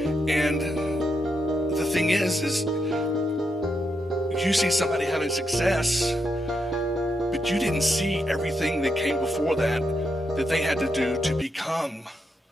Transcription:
<<
  \new Staff \with { instrumentName = "FM electric piano" } { \time 4/4 \key ees \major \tempo 4 = 126 <ees' g' bes' ees''>8 <ees' g' bes' f''>8 <ees' g' bes' d''>8 <ees' g' bes' d''>8 <ees' g' bes' ees''>8 <ees' g' bes' f''>8 <ees' g' bes' ees''>8 <ees' g' bes' ees''>8 | <ees' aes' bes' ees''>8 <ees' aes' bes' ees''>8 <ees' aes' bes' ees''>8 <ees' aes' bes' ees''>8 <ees' aes' bes' f''>8 <ees' aes' bes' ees''>8 <ees' aes' bes' ees''>8 <g' aes' c'' f''>8~ | <g' aes' c'' f''>8 <g' aes' c'' f''>8 <g' aes' c'' f''>8 <g' aes' c'' f''>8 <g' aes' c'' f''>8 <g' aes' c'' f''>8 <g' aes' c'' f''>8 <f' bes' d'' f''>8~ | <f' bes' d'' f''>8 <f' bes' d'' f''>8 <f' bes' d'' aes''>8 <f' bes' d'' f''>8 <f' bes' d'' aes''>8 <f' bes' d'' f''>8 <f' bes' d'' f''>8 <f' bes' d'' f''>8 |
<g' bes' d'' ees''>8 <g' bes' d'' f''>8 <g' bes' d'' ees''>8 <g' bes' d'' f''>8 <g' bes' d'' f''>8 <g' bes' d'' ees''>8 <g' bes' d'' f''>8 <g' bes' d'' ees''>8 | <g' bes' d'' ees''>8 <g' bes' d'' ees''>8 <g' bes' d'' f''>8 <g' bes' d'' ees''>8 <g' bes' d'' ees''>8 <g' bes' d'' ees''>8 <g' bes' d'' f''>8 <g' bes' c'' ees''>8 | }
  \new Staff \with { instrumentName = "FM electric piano" } { \clef bass \time 4/4 \key ees \major <ees, ees>1 | aes,2.~ aes,8 f,8~ | f,2.~ f,8 <bes,, bes,>8~ | <bes,, bes,>2.~ <bes,, bes,>8 r8 |
<ees, ees>1 | <ees, ees>2.~ <ees, ees>8 <ees, ees>8 | }
>>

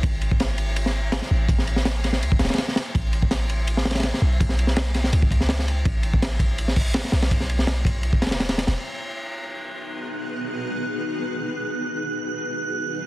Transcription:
<<
  \new Staff \with { instrumentName = "Synth texture" } { \time 4/4 \key gis \phrygian \tempo 4 = 165 r1 | r1 | r1 | r1 |
r1 | r1 | fis'''1~ | fis'''1~ |
fis'''1 | }
  \new Staff \with { instrumentName = "Ambient pad" } { \time 4/4 \key gis \phrygian r1 | r1 | r1 | r1 |
r1 | r1 | <b dis' fis' gis' b'>1~ | <b dis' fis' gis' b'>1 |
<b dis' fis' gis' b'>1 | }
  \new Staff \with { instrumentName = "808-style bass" } { \clef bass \time 4/4 \key gis \phrygian gis,,2.~ gis,,16 r16 a,,8~ | a,,2 dis,8 dis,,16 r4 r16 | a,,2.~ a,,16 r16 b,,8~ | b,,2 cis,2 |
a,,2.~ a,,16 r16 b,,8~ | b,,2~ b,,8 e,,4~ e,,16 e,,16 | r1 | r1 |
r1 | }
  \new DrumStaff \with { instrumentName = "Drums" } \drummode { \time 4/4 <bd cymr>8 cymr16 bd16 <cymr sn>8 cymr8 cymr16 sn8. <cymr sn>16 sn8. | <bd cymr>16 sn16 cymr16 sn16 <cymr sn>8 <cymr sn>16 sn16 cymr16 bd16 <cymr sn>32 <cymr sn>32 <cymr sn>32 <cymr sn>32 <cymr sn>16 sn16 <cymr sn>8 | <bd cymr>8 cymr16 bd16 <cymr sn>8 cymr8 cymr16 sn16 <cymr sn>32 <cymr sn>32 <cymr sn>32 <cymr sn>32 <cymr sn>16 sn8. | <bd cymr>16 sn16 cymr16 sn16 <cymr sn>8 <cymr sn>16 sn16 cymr16 bd16 <bd cymr>16 sn16 <cymr sn>16 sn16 cymr8 |
<bd cymr>8 cymr16 bd16 <cymr sn>8 <bd cymr>8 cymr16 sn16 <hho bd>8 <cymr sn>16 sn16 <cymr sn>16 <cymr sn>16 | <bd cymr>16 sn16 cymr16 sn16 <cymr sn>8 <bd cymr>8 cymr16 bd16 <cymr sn>32 <cymr sn>32 <cymr sn>16 <cymr sn>16 <cymr sn>16 <cymr sn>16 <cymr sn>16 | r4 r4 r4 r4 | r4 r4 r4 r4 |
r4 r4 r4 r4 | }
>>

